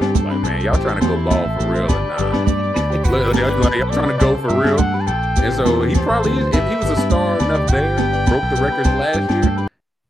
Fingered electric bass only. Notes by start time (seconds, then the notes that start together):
0.01 G2
0.43 C2
0.74 A1
1.01 E2
1.46 A1
1.60 A1
1.90 G1
2.19 G1
2.34 G2
2.77 D2
3.05 G1
3.79 B1
4.21 C2
4.50 G2
4.64 G2
5.08 A#1
5.37 A1
5.66 E2
6.10 A1
6.24 D2
6.54 G1
6.82 G1
6.97 G2
7.40 D2
7.69 G1
8.43 B1
8.85 C2
9.14 G2
9.30 G2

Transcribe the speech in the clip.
that was like, man, y'all trying to go ball for real or nah? like, like, y'all trying to go for real? And so he probably is. If he was a star enough there, broke the records last year,